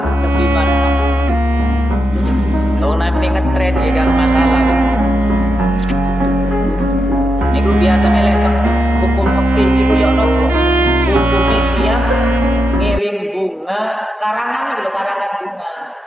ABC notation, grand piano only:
X:1
M:3/4
L:1/8
Q:1/4=97
K:Db
V:1 name="Grand piano" clef=bass
D,, A,, F A F A,, | C,, C, E A E C, | B,,, F,, D, F D F,, | G,, D, D A D D, |
D,, A,, F A F A,, | C,, C, E B E C, | B,,, F,, D c D F,, |]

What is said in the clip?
lebih manfaat. Kalau ini ngetren ya gak masalah bisa. Niku biasanya lek hukum fikih niku yok nopo? Hukumi tiang ngirim bunga karangan itu karangan bunga